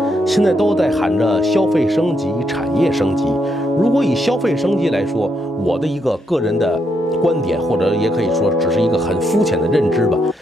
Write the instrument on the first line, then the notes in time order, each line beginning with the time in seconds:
french horn
Already playing: G#2 C#4 E4
0.10 F#2 D#4 F#4 A4
0.57 D#4
1.05 G#2 D#4 G#4
2.05 C#3 C#4 E4 G#4
6.38 E3 B3 G#4
6.87 A4
7.33 B4
8.27 C#5
8.76 B4
9.23 A4
9.68 G#4
9.91 F#4
10.12 D#3 B3 F#4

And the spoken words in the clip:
现在都在喊着消费升级、产业升级。如果以消费升级来说，我的一个个人的观点，或者也可以说只是一个很肤浅的认知吧。